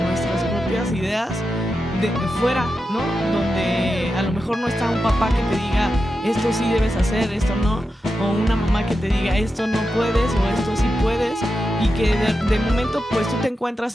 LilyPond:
<<
  \new Staff \with { instrumentName = "Lead electric guitar" } { \time 4/4 \key e \major \tempo 4 = 142 e'4. r2 r8 | r4 d''4. b'8 g'8 e'8~ | e'4. r8 \tuplet 3/2 { r4 gis''8~ gis''8 fis''8 e''8 } | \tuplet 3/2 { cis''8 b'8 gis'8 } gis'2. |
r1 | r2 \tuplet 3/2 { r4 gis''8~ gis''8 fis''8 e''8 } | \tuplet 3/2 { cis''8 b'8 gis'8 } gis'2. | \tuplet 3/2 { r4 b''8 g''8 e''8 g''8 e''8 d''8 b'8 d''8 b'8 g'8 } | }
  \new Staff \with { instrumentName = "Lead electric guitar" } { \time 4/4 \key e \major b4. r2 r8 | r4 gis'4. gis'8 e'8 b8~ | b4. r8 \tuplet 3/2 { r4 e''8~ e''8 dis''8 cis''8 } | \tuplet 3/2 { gis'8 gis'8 e'8 } e'2. |
r1 | r2 \tuplet 3/2 { r4 e''8~ e''8 dis''8 cis''8 } | \tuplet 3/2 { gis'8 gis'8 e'8 } e'2. | \tuplet 3/2 { r4 gis''8 e''8 cis''8 dis''8 b'8 a'8 gis'8 gis'8 gis'8 dis'8 } | }
  \new Staff \with { instrumentName = "Overdriven electric guitar" } { \clef bass \time 4/4 \key e \major <e, e>8 <ais, ais>8 e,8 <b, b>8 e,8 r8 <a, a>4 | <e, e>8 <ais, ais>8 e,8 <b, b>8 e,8 r8 <a, a>4 | <e, e>8 <ais, ais>8 e,8 <b, b>8 e,8 r8 <a, a>4 | <e, e>8 <ais, ais>8 e,8 <b, b>8 e,8 r8 <a, a>4 |
<e, e>8 <ais, ais>8 e,8 <b, b>8 e,8 r8 <a, a>4 | <e, e>8 <ais, ais>8 e,8 <b, b>8 e,8 r8 <a, a>4 | <e, e>8 <ais, ais>8 e,8 <b, b>8 e,8 r8 <a, a>4 | <e, e>8 <ais, ais>8 e,8 <b, b>8 e,8 r8 <a, a>4 | }
  \new Staff \with { instrumentName = "Picked electric bass" } { \clef bass \time 4/4 \key e \major e,,8 ais,,8 e,,8 b,,8 e,,8 r8 a,,4 | e,,8 ais,,8 e,,8 b,,8 e,,8 r8 a,,4 | e,,8 ais,,8 e,,8 b,,8 e,,8 r8 a,,4 | e,,8 ais,,8 e,,8 b,,8 e,,8 r8 a,,4 |
e,,8 ais,,8 e,,8 b,,8 e,,8 r8 a,,4 | e,,8 ais,,8 e,,8 b,,8 e,,8 r8 a,,4 | e,,8 ais,,8 e,,8 b,,8 e,,8 r8 a,,4 | e,,8 ais,,8 e,,8 b,,8 e,,8 r8 a,,4 | }
  \new DrumStaff \with { instrumentName = "Drums" } \drummode { \time 4/4 r4 r4 r4 r4 | r4 r4 r4 r4 | r4 r4 r4 r4 | <hho bd>8 bd8 <hho sn>8 bd8 <hho bd>4 <hho sn>4 |
<hho bd>8 bd8 <hho sn>8 bd8 <hho bd>4 <hho sn>4 | <hho bd>8 bd8 <hho sn>8 bd8 <hho bd>4 <hho sn>4 | <hho bd>8 bd8 <hho sn>8 bd8 <hho bd>4 <hho sn>4 | <hho bd>8 bd8 <hho sn>8 bd8 <hho bd>4 <hho sn>4 | }
>>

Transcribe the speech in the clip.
nuestras propias ideas de fuera, ¿no? Donde a lo mejor no está un papá que te diga esto sí debes hacer, esto no, o una mamá que te diga esto no puedes o esto sí puedes y que de, momento pues tú te encuentras